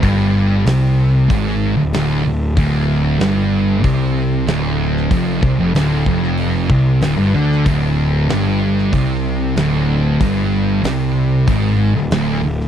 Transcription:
<<
  \new Staff \with { instrumentName = "Distorted electric guitar" } { \clef bass \time 4/4 \key d \minor \tempo 4 = 94 g,4 c4 gis,8. d,16 d,8 d,8 | d,4 g,4 c4 d,4 | f,8 c16 f,16 d,8 f,4 c8 d,16 g,16 d8 | d,4 g,4 c4 d,4 |
g,4 c4 gis,8. d,16 d,8 d,8 | }
  \new Staff \with { instrumentName = "Distorted electric guitar" } { \clef bass \time 4/4 \key d \minor g,4 c4 gis,8. d,16 d,8 d,8 | d,4 g,4 c4 d,4 | f,8 c16 f,16 d,8 f,4 c8 d,16 g,16 d8 | d,4 g,4 c4 d,4 |
g,4 c4 gis,8. d,16 d,8 d,8 | }
  \new Staff \with { instrumentName = "Picked electric bass" } { \clef bass \time 4/4 \key d \minor g,,4 c,4 gis,,8. d,,16 d,,8 d,,8 | d,,4 g,,4 c,4 d,,4 | f,,8 c,16 f,,16 d,,8 f,,4 c,8 d,,16 g,,16 d,8 | d,,4 g,,4 c,4 d,,4 |
g,,4 c,4 gis,,8. d,,16 d,,8 d,,8 | }
  \new DrumStaff \with { instrumentName = "Drums" } \drummode { \time 4/4 <hho bd>4 <hho sn>4 <hho bd>4 <hho sn>4 | <hho bd>4 <hho sn>4 <hho bd>4 <hho sn>8. sn16 | <hho bd>8 bd8 <hho sn>8 bd16 sn16 hho8 bd8 <hho sn>8. sn16 | <hho bd>4 <hho sn>8. sn16 <hho bd>4 <hho sn>4 |
<hho bd>4 <hho sn>4 <hho bd>4 <hho sn>8. sn16 | }
>>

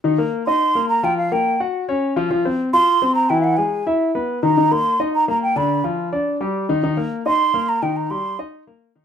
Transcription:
<<
  \new Staff \with { instrumentName = "Flute" } { \time 4/4 \key c \minor \tempo 4 = 212 r4. c'''4. bes''8 g''8 | f''8 g''4 r2 r8 | r4. c'''4. bes''8 g''16. f''32 | fis''8 gis''4 r2 bes''8~ |
bes''8 c'''4 r8 bes''8 bes''8 g''8 b''8~ | b''8 r2. r8 | r4. c'''4. bes''8 g''8 | bes''8 c'''4 r2 r8 | }
  \new Staff \with { instrumentName = "Grand piano" } { \time 4/4 \key c \minor <ees ees'>8 <bes bes'>4 <ees' ees''>4 <bes bes'>4 <f f'>8~ | <f f'>8 <bes bes'>4 <fis' fis''>4 <cis' cis''>4 <f f'>8 | <f f'>8 <c' c''>4 <f' f''>4 <c' c''>4 <e e'>8~ | <e e'>8 <gis gis'>4 <e' e''>4 <b b'>4 <ees ees'>8 |
<ees ees'>8 <bes bes'>4 <ees' ees''>4 <bes bes'>4 <d d'>8~ | <d d'>8 <f f'>4 <d' d''>4 <g g'>4 <ees ees'>8 | <ees ees'>8 <bes bes'>4 <ees' ees''>4 <bes bes'>4 <ees ees'>8~ | <ees ees'>8 <g g'>4 <ees' ees''>4 <bes bes'>4 <ees ees'>8 | }
>>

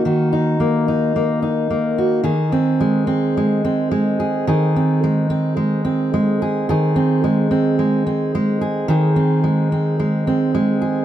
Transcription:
\new Staff \with { instrumentName = "Steel-string acoustic guitar" } { \time 4/4 \key aes \mixolydian \tempo 4 = 108 <ees bes ees' ges'>8 ees'8 bes8 ees'8 bes8 ees'8 bes8 ges'8 | <ees aes'>8 c'8 aes8 c'8 aes8 c'8 aes8 aes'8 | <ees aes'>8 c'8 aes8 c'8 aes8 c'8 aes8 aes'8 | <ees aes'>8 c'8 aes8 c'8 aes8 c'8 aes8 aes'8 |
<ees aes'>8 c'8 aes8 c'8 aes8 c'8 aes8 aes'8 | }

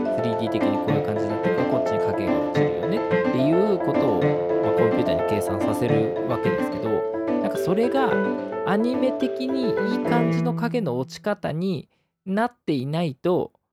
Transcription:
<<
  \new Staff \with { instrumentName = "Marimba" } { \time 3/4 \key c \major \tempo 4 = 108 e''16 r16 a''16 r16 d''16 a''16 a'16 r16 a'16 c''16 a'16 c''16 | e''16 r16 a''16 r16 d''16 a''16 a'16 r16 a'16 c''16 a'16 c''16 | e''16 r16 a''16 r16 d''16 a''16 a'16 r16 a'16 c''16 a'16 c''16 | e''16 r16 a''16 r16 d''16 a''16 a'16 r16 a'16 c''16 a'16 c''16 |
c''16 r8. b'16 e''16 g'16 r16 g'16 a'16 g'16 a'16 | c''16 r8. b'16 e''16 g'16 r16 g'16 a'16 g'16 a'16 | b'8 r2 r8 | r2. | }
  \new Staff \with { instrumentName = "Grand piano" } { \time 3/4 \key c \major r16 a'16 r16 e'16 d'16 r8. e'16 a'16 c''16 d'16 | r16 a'16 r16 e'16 d'16 r8. e'16 a'16 c''16 d'16 | r16 a'16 r16 e'16 d'16 r8. e'16 a'16 c''16 d'16 | r16 a'16 r16 e'16 d'16 r8. e'16 a'16 c''16 d'16 |
r16 a'16 r16 e'16 d'16 r8. e'16 a'16 b'16 d'16 | r16 a'16 r16 e'16 d'16 r8. e'16 a'16 b'16 d'16 | e'8 r2 r8 | r2. | }
  \new Staff \with { instrumentName = "Cello" } { \time 3/4 \key c \major r4 c'16 r16 d16 r8. f16 c'16 | r4 c'16 r16 d16 r8. f16 c'16 | r4 c'16 r16 d16 r8. f16 c'16 | r4 c'16 r16 d16 r8. f16 c'16 |
r4 b16 r4 r16 g16 b16 | r4 b16 r4 r16 g16 b16 | e8 r2 r8 | r2. | }
  \new Staff \with { instrumentName = "Bassoon" } { \clef bass \time 3/4 \key c \major f,2.~ | f,2. | f,2.~ | f,2. |
a,2.~ | a,2. | c,8 r2 r8 | r2. | }
>>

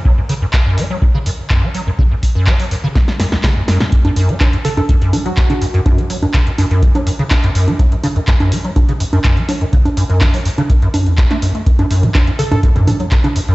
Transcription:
<<
  \new Staff \with { instrumentName = "Digital synth lead" } { \time 4/4 \key fis \minor \tempo 4 = 124 r1 | r1 | r4. a'16 a'16 r8. fis'4~ fis'16~ | fis'16 r2. r8. |
r1 | r1 | r4. a'16 a'16 r2 | }
  \new Staff \with { instrumentName = "Acid bass" } { \clef bass \time 4/4 \key fis \minor fis16 fis,16 cis16 fis,16 r16 fis,16 a16 fis16 fis,16 cis16 fis,16 r16 fis,16 a16 fis16 fis,16 | cis16 fis,16 r16 fis,16 a16 fis16 fis,16 cis16 fis,16 r16 fis,16 e,16 cis16 fis,16 fis,16 b,16 | fis,16 fis,16 fis,16 a16 fis16 fis,16 cis16 fis,16 fis,16 fis,16 a16 fis16 fis,16 cis16 fis,16 fis,16 | fis,16 a16 fis16 fis,16 cis16 fis,16 fis,16 fis,16 a16 fis16 fis,16 cis16 fis,16 fis,16 fis,16 a16 |
fis16 fis,16 cis16 fis,16 fis,16 fis,16 a16 fis16 fis,16 cis16 fis,16 fis,16 fis,16 a16 fis16 fis,16 | cis16 fis,16 fis,16 fis,16 a16 fis16 fis,16 cis16 fis,16 fis,16 fis,16 e,16 fis,,16 a16 fis,16 a16 | fis,16 fis,16 fis,16 a16 fis16 fis,16 cis16 fis,16 fis,16 fis,16 a16 fis16 fis,16 cis16 fis,16 fis,16 | }
  \new DrumStaff \with { instrumentName = "Drums" } \drummode { \time 4/4 bd8 hho8 <hc bd>8 hho8 bd8 hho8 <hc bd>8 hho8 | bd8 <hho bd>8 <hc bd>16 hho16 hho8 <bd sn>16 sn16 <hho sn>16 sn16 <hc hho bd sn>8 <hho sn>16 sn16 | <hh bd>16 <cgho hh>16 hho16 hh16 <hc cgho hh bd>16 hh16 hho16 <cgho hh>16 <hh bd>16 hh16 <cgho hho>16 hh16 <hc hh bd>16 <cgho hh>16 hho16 hh16 | <cgho hh bd>16 hh16 hho16 <cgho hh>16 <hc hh bd>16 hh16 <cgho hho>16 hh16 <hh bd>16 <cgho hh>16 hho16 hh16 <hc cgho hh bd>16 <hc hh>16 hho16 <cgho hh>16 |
<hh bd>16 hh16 <cgho hho>16 hh16 <hc hh bd>16 <cgho hh>16 hho16 hh16 <cgho hh bd>16 hh16 hho16 <cgho hh>16 <hc hh bd>16 hh16 <cgho hho>16 hh16 | <hh bd>16 <cgho hh>16 hho16 hh16 <hc cgho hh bd>16 hho16 hho16 <cgho hh>16 <hh bd>16 hh16 <cgho hho>16 hh16 <hc hh bd>16 <hc cgho hh>16 hho16 hh16 | <hh bd>16 <cgho hh>16 hho16 <hh toml>16 <hc cgho hh bd>16 hh16 hho16 <cgho hh toml>16 <hh bd>16 <hh toml>16 <cgho hho toml>16 hh16 <hc hh bd>16 <cgho hh>16 hho16 hh16 | }
>>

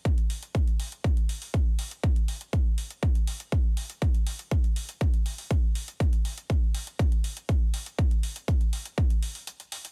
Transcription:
\new DrumStaff \with { instrumentName = "Drums" } \drummode { \time 4/4 \tempo 4 = 121 <hh bd>16 hh16 hho16 hh16 <hh bd>16 hh16 hho16 hh16 <hh bd>16 hh16 hho16 hho16 <hh bd>8 hho16 hh16 | <hh bd>16 hh16 hho16 hh16 <hh bd>8 hho16 hh16 <hh bd>16 hh16 hho16 hh16 <hh bd>8 hho16 hh16 | <hh bd>16 hh16 hho16 hh16 <hh bd>16 hh16 hho16 hh16 <hh bd>16 hh16 hho16 hho16 <hh bd>8 hho16 hh16 | <hh bd>16 hh16 hho16 hh16 <hh bd>8 hho16 hh16 <hh bd>16 hh16 hho16 hh16 <hh bd>8 hho16 hh16 |
<hh bd>16 hh16 hho16 hh16 <hh bd>16 hh16 hho16 hh16 <hh bd>16 hh16 hho16 hho16 hh16 hh16 hho16 hh16 | }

